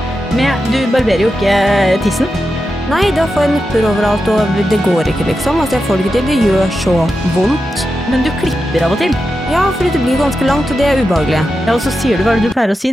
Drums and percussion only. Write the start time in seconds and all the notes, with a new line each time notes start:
0.31 snare, ride
0.65 ride
0.99 kick, ride
1.67 ride
2.35 snare, ride
3.02 kick, ride
3.70 ride
4.38 snare, ride
4.72 ride
5.05 kick, ride
5.73 ride
6.41 snare, ride
7.09 kick, crash
7.77 ride
8.45 snare, ride
8.79 ride
9.12 kick, ride
9.80 ride
10.48 snare, ride
11.16 kick, ride
11.84 ride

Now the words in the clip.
med Du barberer jo ikke tissen. Nei, da får jeg nupper overalt, og det går ikke, liksom. Altså, jeg får det ikke til. Det gjør så vondt. Men du klipper av og til. Ja, fordi det blir jo ganske langt, og det er ubehagelig. Ja, Og så sier du hva er det du pleier å si.